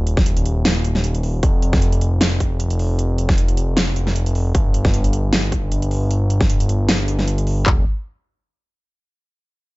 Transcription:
0.00 1.41 D#1 medium
0.07 closed hi-hat medium
0.17 kick loud
0.17 snare soft
0.26 closed hi-hat medium
0.37 closed hi-hat medium
0.46 closed hi-hat medium
0.65 snare loud
0.65 closed hi-hat medium
0.85 closed hi-hat medium
0.95 snare soft
1.04 closed hi-hat medium
1.15 closed hi-hat medium
1.23 open hi-hat medium
1.43 4.53 F1 medium
1.43 kick loud
1.43 closed hi-hat medium
1.62 closed hi-hat medium
1.73 kick loud
1.73 snare soft
1.82 closed hi-hat medium
1.92 closed hi-hat medium
2.01 closed hi-hat medium
2.21 snare loud
2.21 closed hi-hat medium
2.40 kick medium
2.40 closed hi-hat medium
2.60 closed hi-hat medium
2.70 closed hi-hat medium
2.79 open hi-hat medium
2.99 closed hi-hat medium
3.18 closed hi-hat medium
3.29 kick loud
3.29 snare soft
3.38 closed hi-hat medium
3.48 closed hi-hat medium
3.57 closed hi-hat medium
3.77 snare loud
3.77 closed hi-hat medium
3.96 closed hi-hat medium
4.07 snare soft
4.16 closed hi-hat medium
4.26 closed hi-hat medium
4.35 open hi-hat medium
4.55 7.65 G1 medium
4.55 kick loud
4.55 closed hi-hat medium
4.74 closed hi-hat medium
4.85 kick loud
4.85 snare soft
4.94 closed hi-hat medium
5.04 closed hi-hat medium
5.13 closed hi-hat medium
5.33 snare loud
5.33 closed hi-hat medium
5.52 kick medium
5.52 closed hi-hat medium
5.72 closed hi-hat medium
5.82 closed hi-hat medium
5.91 open hi-hat medium
6.11 closed hi-hat medium
6.30 closed hi-hat medium
6.41 kick loud
6.41 snare soft
6.50 closed hi-hat medium
6.60 closed hi-hat medium
6.69 closed hi-hat medium
6.89 snare loud
6.89 closed hi-hat medium
7.08 closed hi-hat medium
7.19 snare soft
7.28 closed hi-hat medium
7.38 closed hi-hat medium
7.47 open hi-hat loud
7.66 7.84 F1 loud
7.66 kick loud
7.66 clap loud
7.66 floor tom loud

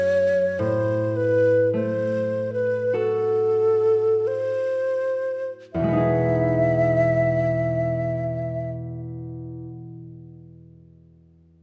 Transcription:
0.00 0.28 F#2 soft
0.00 1.28 A3 soft
0.00 2.33 F#4 soft
0.00 0.64 G#4 soft
0.00 0.61 C#5 medium
0.59 4.49 A2 soft
0.59 1.18 C5 medium
1.16 1.73 B4 medium
1.74 5.63 A3 soft
1.74 2.51 C5 medium
2.53 2.97 B4 medium
2.93 5.81 F#4 soft
2.93 5.81 A4 soft
2.93 4.29 A4 medium
4.27 5.50 C5 medium
5.73 9.64 E2 soft
5.73 8.71 E5 medium
5.79 9.69 B2 soft
5.83 9.28 G#3 soft
5.88 8.99 B3 soft
5.93 8.91 D#4 soft
5.97 8.95 G#4 soft

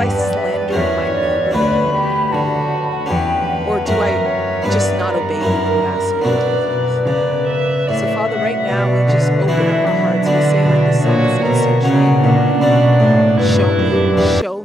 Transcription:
0.00 0.71 G2 medium
0.00 0.72 G2 soft
0.00 0.69 C#4 soft
0.00 0.70 G4 soft
0.00 0.71 B4 soft
0.00 0.77 B4 medium
0.18 0.38 D5 medium
0.37 0.58 E5 medium
0.57 0.75 D5 medium
0.71 1.50 C#4 soft
0.71 1.51 F#4 soft
0.71 1.51 A#4 soft
0.76 1.51 E2 soft
0.76 1.51 E2 medium
0.76 1.55 C#5 medium
0.76 1.14 E5 medium
1.15 1.54 D5 medium
1.51 2.29 D2 medium
1.51 3.05 D4 soft
1.51 3.06 F#4 soft
1.51 3.06 B4 soft
1.51 2.34 B5 medium
1.55 2.29 D2 soft
1.55 1.93 B4 medium
1.94 2.34 G4 medium
2.32 3.07 D3 medium
2.32 3.08 D3 soft
2.32 3.10 F#4 soft
2.32 2.90 A5 medium
2.91 3.09 F#5 medium
3.06 3.84 C#4 soft
3.06 3.84 G4 soft
3.06 3.85 C#5 soft
3.06 3.48 G5 medium
3.10 3.84 E2 soft
3.10 3.84 E2 medium
3.10 3.88 B4 medium
3.48 3.87 F#5 medium
3.86 4.62 F#2 medium
3.86 4.63 C#4 soft
3.86 4.63 F#4 soft
3.86 4.27 A#4 soft
3.86 4.64 A#4 soft
3.86 4.64 E5 medium
3.90 4.63 F#2 soft
4.26 4.66 C#5 medium
4.62 5.41 B3 soft
4.62 5.41 D4 soft
4.62 5.06 B4 medium
4.62 5.42 B4 soft
4.66 5.41 G2 soft
4.66 5.41 G2 medium
4.66 5.16 D5 medium
5.04 6.24 A#4 medium
5.41 6.21 C#4 soft
5.41 6.22 E4 soft
5.41 6.23 F#4 soft
5.45 6.22 F#2 soft
5.45 6.22 F#2 medium
5.45 6.27 A#4 medium
6.22 7.02 B2 medium
6.22 8.62 B3 soft
6.22 8.64 D4 soft
6.22 8.64 F#4 soft
6.22 7.88 B4 medium
6.22 6.96 D5 medium
6.26 7.03 B2 soft
7.06 7.84 C#3 medium
7.06 7.85 C#3 soft
7.06 7.44 D5 soft
7.47 7.89 E5 medium
7.88 8.65 A2 soft
7.88 8.65 A2 medium
7.88 8.28 D5 soft
7.88 8.71 E5 medium
8.29 8.68 F#5 soft
8.68 9.04 B2 soft
8.68 9.09 B2 medium
8.68 9.23 D5 medium
9.08 9.46 D3 medium
9.08 9.43 D3 soft
9.22 9.72 B4 medium
9.47 9.85 E3 medium
9.47 9.83 E3 soft
9.47 10.04 B3 soft
9.47 10.04 D4 soft
9.47 9.87 E4 medium
9.47 10.04 F#4 soft
9.72 10.28 E5 medium
9.85 10.24 F#3 medium
9.85 10.22 F#3 soft
9.85 11.02 D4 medium
10.26 10.66 D3 medium
10.26 10.61 D3 soft
10.26 10.82 B3 soft
10.26 10.82 D4 soft
10.26 10.82 F#4 soft
10.26 11.03 D5 medium
10.65 11.03 B2 medium
10.65 11.00 B2 soft
11.02 11.43 A#2 medium
11.02 11.40 A#2 soft
11.02 11.44 F#4 medium
11.02 11.53 C#5 medium
11.42 11.83 B2 medium
11.42 11.80 B2 soft
11.42 11.82 A#4 medium
11.83 12.22 C#3 medium
11.83 12.19 C#3 soft
11.83 12.21 C#4 soft
11.83 12.40 C#4 soft
11.83 12.41 F#4 soft
11.83 12.59 F#5 loud
12.21 12.60 A#2 medium
12.21 12.58 A#2 soft
12.21 13.39 D4 medium
12.60 12.99 B2 medium
12.60 12.96 B2 soft
12.60 13.34 B3 soft
12.60 13.35 D4 soft
12.60 13.35 F#4 soft
12.60 13.36 D5 medium
13.00 13.35 A2 medium
13.00 13.38 A2 medium
13.37 13.77 G2 medium
13.37 13.74 G2 soft
13.37 14.15 E4 medium
13.37 13.89 B4 medium
13.77 14.17 F#2 medium
13.77 14.13 F#2 soft
13.91 14.41 G4 medium
14.16 14.42 E2 medium
14.16 14.42 E2 soft
14.16 14.42 B3 soft
14.16 14.42 D4 medium
14.16 14.42 D4 soft
14.16 14.42 G4 soft

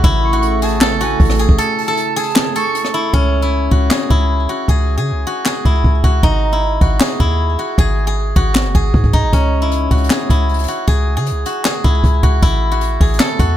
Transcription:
0.00 1.16 A1 loud
0.00 3.10 C#3 medium
0.00 3.10 A3 medium
0.00 3.10 E4 medium
0.00 2.65 E4 loud
0.00 0.33 F#4 medium
0.00 0.62 G#4 medium
0.00 kick loud
0.00 closed hi-hat medium
0.23 0.60 C#6 medium
0.33 1.00 F#4 medium
0.42 closed hi-hat medium
0.62 0.87 G#4 medium
0.62 0.98 A5 medium
0.62 closed hi-hat medium
0.68 closed hi-hat medium
0.75 closed hi-hat soft
0.81 1.45 A4 medium
0.81 snare loud
0.81 clap loud
1.01 3.44 F#4 medium
1.01 1.19 G#5 medium
1.01 closed hi-hat medium
1.20 1.48 A1 loud
1.20 kick loud
1.20 closed hi-hat medium
1.25 closed hi-hat medium
1.30 cross-stick loud
1.30 closed hi-hat medium
1.35 closed hi-hat medium
1.39 1.64 G#4 medium
1.39 closed hi-hat medium
1.49 1.58 A1 loud
1.49 kick loud
1.58 1.87 A4 loud
1.58 closed hi-hat medium
1.78 2.14 A5 medium
1.78 open hi-hat medium
1.88 2.22 A4 medium
1.97 closed hi-hat medium
2.16 2.62 G#4 loud
2.16 2.53 A5 medium
2.16 closed hi-hat medium
2.23 closed hi-hat medium
2.30 closed hi-hat soft
2.36 snare loud
2.36 clap loud
2.56 3.97 A4 medium
2.56 3.10 C#6 medium
2.56 closed hi-hat medium
2.75 closed hi-hat medium
2.85 cross-stick medium
2.85 closed hi-hat soft
2.94 3.42 E4 medium
3.14 3.69 C#2 loud
3.14 6.03 C#4 loud
3.14 kick loud
3.42 4.10 E4 medium
3.71 3.90 C#2 loud
3.71 4.49 F#4 medium
3.71 kick medium
3.91 4.68 G#4 medium
3.91 snare loud
3.91 clap medium
4.10 4.47 C#2 loud
4.10 5.65 E4 medium
4.10 kick medium
4.49 5.26 F#4 medium
4.68 4.99 C#2 loud
4.68 4.97 G#4 medium
4.68 kick loud
4.97 5.13 C#3 loud
4.97 5.46 G#4 medium
5.12 5.26 C#2 loud
5.27 6.04 F#4 medium
5.45 7.01 G#4 medium
5.45 snare loud
5.45 clap medium
5.65 5.84 C#2 loud
5.65 6.29 E4 medium
5.65 kick medium
5.84 6.03 C#2 loud
5.84 kick loud
6.04 6.22 C#2 loud
6.04 6.81 F#4 medium
6.04 kick medium
6.23 6.79 G#1 loud
6.23 6.59 D#4 loud
6.23 kick loud
6.53 7.20 E4 medium
6.81 7.00 G#1 loud
6.81 7.58 F#4 medium
6.81 kick medium
7.00 7.78 G#4 medium
7.00 snare loud
7.00 clap medium
7.20 7.57 D#2 loud
7.20 9.19 E4 medium
7.20 kick medium
7.59 8.36 F#4 medium
7.78 8.34 G#1 loud
7.78 8.07 G#4 loud
7.78 kick loud
8.07 8.74 G#4 medium
8.36 8.67 G#1 loud
8.36 9.91 F#4 medium
8.36 kick medium
8.55 snare loud
8.55 clap medium
8.65 8.74 F#1 loud
8.75 8.93 G#1 loud
8.75 10.10 G#4 medium
8.75 kick medium
8.94 9.25 G#2 loud
8.94 kick loud
9.04 kick medium
9.13 9.68 D#4 medium
9.13 kick medium
9.23 9.32 A1 loud
9.33 9.89 C#2 loud
9.33 12.23 C#4 loud
9.33 kick loud
9.33 closed hi-hat medium
9.62 10.30 E4 medium
9.71 closed hi-hat medium
9.91 10.10 C#2 loud
9.91 10.68 F#4 medium
9.91 kick medium
9.91 closed hi-hat medium
9.91 open hi-hat medium
9.97 closed hi-hat medium
10.04 closed hi-hat medium
10.10 10.87 G#4 medium
10.10 snare loud
10.10 clap medium
10.30 10.67 C#2 loud
10.30 11.84 E4 medium
10.30 kick medium
10.30 closed hi-hat medium
10.49 closed hi-hat soft
10.54 closed hi-hat medium
10.59 closed hi-hat medium
10.64 closed hi-hat medium
10.68 11.46 F#4 medium
10.68 closed hi-hat medium
10.88 11.18 C#2 loud
10.88 11.16 G#4 medium
10.88 kick loud
10.88 closed hi-hat medium
11.17 11.33 C#3 loud
11.17 11.65 G#4 medium
11.26 closed hi-hat medium
11.31 11.45 C#2 medium
11.46 12.23 F#4 medium
11.46 closed hi-hat medium
11.65 13.00 G#4 medium
11.65 snare loud
11.65 clap loud
11.84 12.03 C#2 loud
11.84 12.42 E4 medium
11.84 kick medium
11.84 closed hi-hat medium
12.04 12.22 C#2 loud
12.04 kick loud
12.04 closed hi-hat medium
12.23 12.42 C#2 loud
12.23 12.71 F#4 medium
12.23 kick medium
12.42 12.98 A1 loud
12.42 13.56 E4 loud
12.42 kick loud
12.42 closed hi-hat medium
12.72 13.39 F#4 medium
12.81 closed hi-hat medium
13.01 13.19 A1 loud
13.01 13.26 G#4 medium
13.01 kick medium
13.01 closed hi-hat medium
13.07 closed hi-hat medium
13.14 closed hi-hat medium
13.20 13.56 A4 medium
13.20 snare loud
13.20 clap medium
13.39 13.56 E2 loud
13.39 13.56 F#4 medium
13.39 kick medium
13.39 closed hi-hat medium

